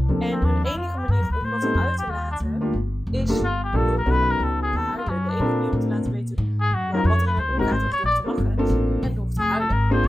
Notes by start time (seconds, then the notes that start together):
0.09 D2 F3 A#3 C4 D4 A4
0.31 C4
0.42 D#2 D4
0.65 E4
0.75 F2 F4
0.98 G4
1.08 G2 A#4
1.20 F2
1.30 D2 B4
1.41 A2
1.45 C5
1.62 G3 B3 C4 D#4 A4
1.75 F2
1.98 G4
2.07 D#2 F4
2.31 D4
2.40 D2
2.61 G3 A#3 D4 F4 G4
2.73 G1
3.07 F1
3.28 G3 A#3 D4 F4 A4
3.39 G1
3.44 F4
3.64 G4
3.73 A#1 G3 A#3 D4 F4 A4
3.98 A#4
4.06 B1 B3 C#4 D#4 F#4 A4
4.11 B4
4.31 A#4
4.40 C#2 A4
4.62 G#4
4.73 D#2 A4
4.94 F4, muted upright bass stroke
5.06 F#2 C#4
5.29 D4
5.40 A#2 C4 D4 F4 A4 A#4
5.73 A2
6.06 A#2
6.38 G#2
6.61 G#4
6.71 F#2 F#4
6.92 F#3 C#4 D#4 F4 A#4
7.04 F2 C#5
7.27 B4
7.37 D#2 C5
7.49 C2
7.57 G#1 G#3 C4 D#4 F#4 A#4
7.71 G#1 C5
7.91 C#5, muted upright bass stroke
8.03 A#1 D5
8.24 A#3 C4 D4 F4 A4, muted upright bass stroke
8.38 G1
8.58 A#3 C4 D4 F4 A4
8.70 A1
9.03 A#1
9.36 F1 G#4
9.60 A4
9.70 G#1 A#4
9.90 A#3 C4 D4 F4 G#4 C5
10.04 A#1